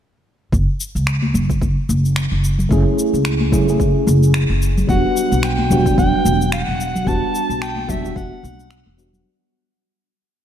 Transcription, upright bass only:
0.53 0.65 F#1 medium
0.95 1.31 C#2 medium
1.35 1.57 F#1 medium
1.62 1.74 F#1 medium
1.89 2.27 F#1 medium
2.32 2.67 F#1 medium
2.71 2.83 F#1 medium
3.13 3.49 C#2 medium
3.53 3.75 F#1 medium
3.80 3.92 F#1 medium
4.07 4.45 F#1 loud
4.50 4.85 F#1 medium
4.89 5.01 E1 medium
5.32 5.67 B1 medium
5.71 5.93 E1 medium
5.98 6.10 E1 medium
6.25 6.63 E1 medium
6.68 7.03 E1 medium
7.07 7.19 E1 medium
7.50 7.85 B1 medium
7.89 8.12 E1 medium
8.16 8.29 E1 medium
8.44 8.81 B1 medium
8.86 9.22 E1 medium

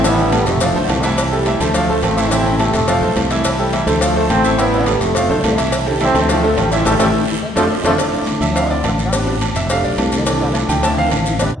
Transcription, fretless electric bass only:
0.00 0.41 A1 loud
0.46 0.73 F1 loud
0.74 0.88 B1 medium
0.89 1.55 C2 medium
1.60 2.00 D2 medium
2.02 2.68 A1 loud
2.74 3.01 F1 medium
3.02 3.15 B1 medium
3.16 3.82 C2 medium
3.87 4.27 D2 loud
4.30 4.96 A1 loud
5.01 5.28 F1 medium
5.30 5.43 B1 medium
5.44 6.09 C2 medium
6.15 6.54 D2 loud
6.57 6.83 A1 medium
6.86 6.96 A1 loud
6.99 7.10 A1 loud
7.56 7.67 F2 medium
7.84 7.95 F2 medium
8.41 8.81 D2 loud
8.84 9.50 A1 medium
9.55 9.82 F1 medium
9.84 9.97 B1 medium
9.98 10.64 C2 loud
10.69 11.09 D2 loud
11.12 11.56 A1 medium

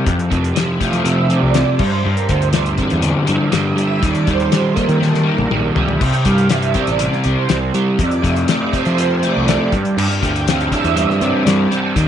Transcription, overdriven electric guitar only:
0.00 0.80 C4 medium
0.06 1.30 F2 medium
0.30 1.03 C3 medium
0.56 1.28 F3 medium
0.80 1.79 A3 medium
1.04 1.54 C3 medium
1.29 1.79 F3 medium
1.56 1.80 C3 medium
1.79 2.04 G2 medium
2.05 3.28 G2 medium
2.30 3.01 D3 medium
2.54 3.27 G3 medium
2.78 4.02 C4 medium
3.02 3.51 D3 medium
3.27 3.76 G3 medium
3.52 4.01 D3 medium
3.76 4.27 G3 medium
4.02 4.99 D#3 medium
4.27 4.51 G3 medium
4.52 5.23 G3 medium
4.76 6.00 A#3 medium
5.00 5.50 D#3 medium
5.24 5.76 G3 medium
5.52 6.01 D#3 medium
5.77 6.01 G3 medium
6.01 6.99 C3 medium
6.26 6.49 G3 medium
6.51 7.24 G3 medium
6.74 8.49 C4 medium
7.00 7.48 C3 medium
7.26 7.73 G3 medium
7.49 7.99 C3 medium
7.74 7.99 G3 medium
8.00 9.24 F2 medium
8.23 9.47 C3 medium
8.49 9.22 A3 medium
8.73 9.73 C4 medium
8.99 9.47 F3 medium
9.23 9.73 A3 medium
9.48 9.73 F3 medium
9.73 9.97 G2 medium
9.98 11.22 G2 medium
10.23 11.46 D3 medium
10.49 11.20 C4 medium
10.73 11.96 D4 medium
10.96 11.46 G3 medium
11.21 11.70 C4 medium
11.46 12.08 G3 medium
11.71 11.96 C4 medium
11.95 12.08 D#3 medium

